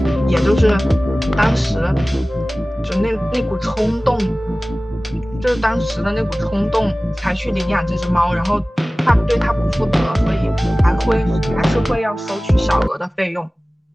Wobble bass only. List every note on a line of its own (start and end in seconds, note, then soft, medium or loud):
0.00 0.57 C2 medium
0.58 1.20 C2 loud
1.22 1.45 G1 medium
1.43 1.66 C2 medium
1.64 1.84 G1 medium
1.86 2.27 C2 medium
2.28 8.66 A1 medium
9.09 9.71 A1 loud
9.73 9.93 E1 medium
9.94 10.04 A1 medium
10.15 10.78 A1 medium
10.79 11.42 A1 loud
11.43 11.66 E1 medium
11.64 11.84 A1 medium
11.86 11.96 E1 medium
12.49 12.88 A1 loud